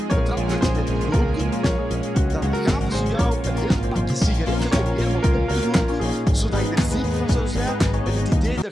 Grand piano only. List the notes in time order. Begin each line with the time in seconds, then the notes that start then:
0.10 A#4 C#5
0.61 G#4 C5
1.12 F4 A#4
1.63 A#4 C#5
2.15 C#4 F#4
2.53 F#4 A#4
2.92 G#4 C5
3.17 A#4 C#5
4.71 A#4 C#5
5.23 F4 A#4
5.48 F#4 A#4
5.74 F4 A#4
6.00 D#4 G#4